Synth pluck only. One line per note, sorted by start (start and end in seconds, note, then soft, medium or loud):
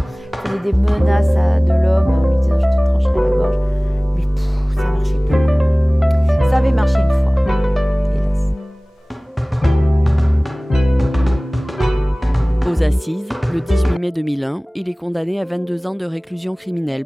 0.00 0.42 G4 medium
1.01 1.16 C5 loud
1.16 1.28 D5 medium
1.28 1.70 C5 loud
1.70 1.97 E5 loud
1.97 2.09 D5 medium
2.09 2.15 B4 loud
2.24 2.36 C5 medium
2.51 2.61 D5 medium
2.63 2.76 E5 loud
2.78 2.90 D5 medium
3.05 3.16 C5 medium
3.17 3.30 B4 loud
3.32 3.44 B4 medium
3.44 5.02 D5 medium
5.33 5.48 C5 loud
5.48 5.59 D5 medium
5.60 6.03 C5 loud
6.02 6.27 E5 loud
6.29 6.41 D5 medium
6.41 6.56 B4 medium
6.56 6.83 C5 medium
6.83 6.95 D5 medium
6.95 7.10 E5 loud
7.10 7.37 D5 medium
7.37 7.49 C5 medium
7.49 7.63 B4 medium
7.64 7.76 B4 medium
7.76 9.34 D5 medium